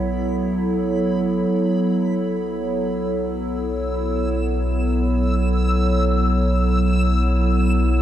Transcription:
Already playing: B1 F#3 B3 E4 A4 C#5 B5
1.50 B1 E6

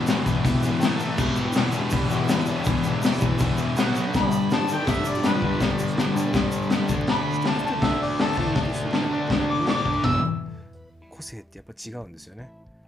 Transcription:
Already playing: G4 B4 E5
0.07 E2 B2 E3, snare, open hi-hat, shaker
0.26 E2 B2 E3, kick, shaker
0.44 E2 B2 E3, kick, open hi-hat, shaker
0.63 E2 B2 E3, shaker
0.80 A2 E3 A3 A4, snare, open hi-hat, shaker
0.85 E4 E5
0.99 A2 E3 A3, shaker
1.18 E2 B2 E3 G4 B4 E5, kick, crash, shaker
1.36 E2 B2 E3, shaker
1.53 E2 B2, snare, open hi-hat, shaker
1.57 E3
1.72 E2 B2, shaker
1.76 E3
1.90 E2 B2, kick, open hi-hat, shaker
1.94 E3
2.11 E2 B2 E3, shaker
2.28 E2 B2 E3, snare, open hi-hat, shaker
2.46 E2 B2, shaker
2.50 E3
2.64 E2 B2, kick, open hi-hat, shaker
2.69 E3
2.83 E2 B2 E3, shaker
3.02 E2 B2 E3, snare, open hi-hat, shaker
3.20 E2 B2 E3, kick, shaker
3.38 E2 B2 E3, kick, open hi-hat, shaker
3.58 E2 B2 E3, shaker
3.76 B2 F#3 B3 B4 F#5, snare, open hi-hat, shaker
3.81 F#4
3.95 B2 F#3 B3, shaker
4.14 G2 D3 G3 G4 B4 B5, kick, snare, open hi-hat, shaker
4.19 D5
4.31 shaker
4.50 G2 D3 G3 A5, snare, open hi-hat, shaker
4.68 G2 D3 G3, shaker
4.73 G5
4.87 G2 D3 G3 E5, kick, snare, open hi-hat, shaker
5.05 D5, shaker
5.23 G2 D3 G3 B4, snare, open hi-hat, shaker
5.42 G2 D3 G3, kick
5.60 G2 D3 G3, kick, snare, open hi-hat, shaker
5.79 shaker
5.97 G2 D3 G3, snare, open hi-hat, shaker
6.15 G2 D3 G3, shaker
6.34 G2 D3 G3, kick, snare, open hi-hat, shaker
6.51 shaker
6.62 shaker
6.70 G2 D3 G3, snare, open hi-hat, shaker
6.89 D3 A3 D4 F#4, kick, shaker
6.93 A4 D5
7.07 D3 A3 D4 B5, snare, open hi-hat
7.45 D3 A3 D4 A5, snare, open hi-hat
7.64 D3 A3 D4 A5
7.82 D3 A3 D4 E5, kick, snare, open hi-hat
8.02 D5
8.19 D3 A3 D4 A4, snare, open hi-hat
8.37 D3 A3 D4, kick
8.55 D3 A3 D4, kick, snare, open hi-hat
8.93 D3 A3 D4, snare, open hi-hat
9.11 D3 A3 D4
9.29 D3 A3 D4, kick, snare, open hi-hat
9.50 D6
9.66 D3 A3 D4 D6, snare, open hi-hat
9.85 D3 A3 D4, kick
10.03 E2 B2 E3 G#4 B4 E5 E6, kick, floor tom, splash

